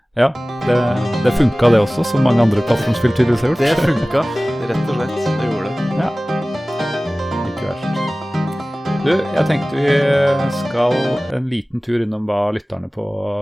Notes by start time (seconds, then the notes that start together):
0.35 C3 C4
0.49 G4
0.61 D#3 G3 C4 G4 G#4 D#5 G5
0.74 G#3 C4 F#4 G4 C5
0.87 G2 C4 G4
0.95 D#4 C5
1.01 G4 D#5
1.12 D#3 G3 C4 G4 C5 D#5 G5
1.26 G4 G#4 F5
1.38 C3 C4 G4 D#5
1.51 G#4 F5
1.63 D#3 G3 C4 G4 D5 D#5 G5
1.77 C4 D#4 G4 C5
1.90 G2 C4 G4 D#5
2.03 G4 C5, muted resonator guitar played with a steel bar stroke
2.15 D#3 G3 C4 D#4 G4 C5 D#5 G5
2.29 G4 D#5
2.42 A#2 F4 A#4 D5
2.56 G4 C5 D#5
2.67 D3 A#3 D4 F4 A#4 D5 G5 A#5
2.81 D4 F4 G4 A#4 D#5
2.93 F2 F4 C5 D5
3.07 A#4
3.19 D3 A#3 D4 F4 D5 A#5
3.32 D4 F4
3.45 A#2 D4
3.59 F4 G#4 F5
3.70 D3 A#3 D4 F4 A#4 D5 D#5 A#5
3.84 D4 D#4 F4 C5 C#5
3.96 G#2 F4 A#4 D5
4.09 F4, muted resonator guitar played with a steel bar stroke
4.21 A#2 A#3 D4 F4 A#4 D5 A#5
4.35 G4 A#4 D#5
4.48 C3 C4
4.62 G4
4.73 D#3 G3 C4 G4 G#4 D#5 G5
4.87 G#3 F#4 C5
4.99 G2 C4 G4
5.07 D#4 C5
5.13 G4 D#5
5.25 D#3 G3 C4 G4 C5 D#5 G5
5.38 G4 G#4 F5
5.51 C3 C4 G4 D#5
5.65 G4 G#4 F5
5.76 D#3 G3 C4 G4 D5 D#5 G5
5.90 D#4 G4 C5
6.03 C4 G4 D#5
6.16 G4 C5, muted resonator guitar played with a steel bar stroke
6.28 D#3 G3 C4 D#4 G4 C5 D#5 G5
6.41 C4 G4 D#5
6.54 A#2 D4 F4 D5
6.68 F4 G4 D#5
6.79 D3 A#3 D4 F4 A#4 D5 G5 A#5
6.92 D4 F4 G4 D#5
7.05 F2 D4 F4 D5
7.19 C5
7.31 D3 A#3 D4 F4 D5 A#5
7.44 D4 F4 A#4
7.57 C3 C4 D#5 C6
7.71 G4 D#5, muted resonator guitar played with a steel bar stroke
7.82 D#3 G3 C4 G4 C5 D#5 G5
7.95 C5 D#5 C6
8.08 G2 G4 D#5 A#5
8.21 G4
8.33 D#3 G3 C4 G4 D#5 G5
8.47 C4 G4
8.60 C3 C4
8.74 G4
8.85 D#3 G3 C4 G4 G#4 D#5 G5
8.99 F#4 G4
9.11 G2 G4 C5
9.20 C5
9.25 G4 D#5
9.36 D#3 G3 C4 G4 C5 D#5 G5
9.49 G4 F5
9.62 C3 C4 D#5
9.76 G4 F5
9.88 D#3 G3 C4 G4 D5 D#5 G5
10.01 G4 C5
10.13 G2 G4 D#5
10.27 G4 C5
10.39 D#3 G3 C4 G4 C5 D#5 G5
10.52 C5 D#5
10.65 A#2 D4 D5
10.78 A#4 D#5
10.90 D3 A#3 D4 F4 D5 G5 A#5
11.04 F4 D#5
11.17 F2 A#4 D5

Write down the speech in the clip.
ja. Det, det funka, det også, som mange andre plattformspill tydeligvis har gjort. Det funka, rett og slett. Det gjorde det. Ja. Ikke verst. Du, jeg tenkte vi skal en liten tur innom hva lytterne på